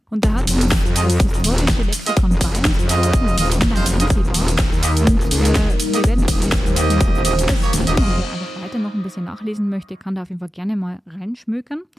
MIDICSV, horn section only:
0, 0, Header, 1, 2, 480
1, 0, Start_track
1, 0, Key_signature, -4, "minor"
1, 0, Tempo, 483871
1, 230, Time_signature, 4, 2, 24, 8
1, 9941, End_track
2, 0, Start_track
2, 0, Title_t, "Horn section"
2, 0, Program_c, 0, 61
2, 950, Note_on_c, 0, 56, 73
2, 950, Note_on_c, 0, 65, 67
2, 950, Note_on_c, 0, 75, 85
2, 1031, Note_off_c, 0, 56, 0
2, 1031, Note_off_c, 0, 75, 0
2, 1032, Note_off_c, 0, 65, 0
2, 2047, Note_on_c, 0, 56, 85
2, 2047, Note_on_c, 0, 65, 76
2, 2047, Note_on_c, 0, 75, 92
2, 2108, Note_off_c, 0, 56, 0
2, 2108, Note_off_c, 0, 65, 0
2, 2108, Note_off_c, 0, 75, 0
2, 2869, Note_on_c, 0, 56, 92
2, 2869, Note_on_c, 0, 65, 82
2, 2869, Note_on_c, 0, 75, 98
2, 3325, Note_off_c, 0, 56, 0
2, 3325, Note_off_c, 0, 65, 0
2, 3325, Note_off_c, 0, 75, 0
2, 3350, Note_on_c, 0, 56, 84
2, 3350, Note_on_c, 0, 65, 75
2, 3350, Note_on_c, 0, 75, 93
2, 3432, Note_off_c, 0, 56, 0
2, 3432, Note_off_c, 0, 65, 0
2, 3432, Note_off_c, 0, 75, 0
2, 3728, Note_on_c, 0, 56, 96
2, 3728, Note_on_c, 0, 65, 86
2, 3728, Note_on_c, 0, 72, 102
2, 3825, Note_off_c, 0, 56, 0
2, 3825, Note_off_c, 0, 65, 0
2, 3825, Note_off_c, 0, 72, 0
2, 3967, Note_on_c, 0, 56, 92
2, 3967, Note_on_c, 0, 65, 80
2, 3967, Note_on_c, 0, 75, 100
2, 4028, Note_off_c, 0, 56, 0
2, 4028, Note_off_c, 0, 65, 0
2, 4028, Note_off_c, 0, 75, 0
2, 4789, Note_on_c, 0, 58, 81
2, 4789, Note_on_c, 0, 67, 74
2, 4789, Note_on_c, 0, 75, 82
2, 4871, Note_off_c, 0, 58, 0
2, 4871, Note_off_c, 0, 67, 0
2, 4871, Note_off_c, 0, 75, 0
2, 5887, Note_on_c, 0, 58, 85
2, 5887, Note_on_c, 0, 67, 77
2, 5887, Note_on_c, 0, 75, 92
2, 5948, Note_off_c, 0, 58, 0
2, 5948, Note_off_c, 0, 67, 0
2, 5948, Note_off_c, 0, 75, 0
2, 6709, Note_on_c, 0, 58, 86
2, 6709, Note_on_c, 0, 75, 99
2, 6710, Note_on_c, 0, 67, 81
2, 7165, Note_off_c, 0, 58, 0
2, 7165, Note_off_c, 0, 67, 0
2, 7165, Note_off_c, 0, 75, 0
2, 7189, Note_on_c, 0, 58, 84
2, 7189, Note_on_c, 0, 67, 72
2, 7189, Note_on_c, 0, 75, 95
2, 7271, Note_off_c, 0, 58, 0
2, 7271, Note_off_c, 0, 67, 0
2, 7271, Note_off_c, 0, 75, 0
2, 7567, Note_on_c, 0, 73, 107
2, 7568, Note_on_c, 0, 58, 95
2, 7568, Note_on_c, 0, 67, 84
2, 7664, Note_off_c, 0, 58, 0
2, 7664, Note_off_c, 0, 73, 0
2, 7665, Note_off_c, 0, 67, 0
2, 7807, Note_on_c, 0, 58, 89
2, 7807, Note_on_c, 0, 67, 80
2, 7807, Note_on_c, 0, 75, 99
2, 7868, Note_off_c, 0, 58, 0
2, 7868, Note_off_c, 0, 67, 0
2, 7868, Note_off_c, 0, 75, 0
2, 7909, Note_on_c, 0, 75, 99
2, 7910, Note_on_c, 0, 56, 93
2, 7910, Note_on_c, 0, 65, 80
2, 8095, Note_off_c, 0, 56, 0
2, 8095, Note_off_c, 0, 65, 0
2, 8095, Note_off_c, 0, 75, 0
2, 9941, End_track
0, 0, End_of_file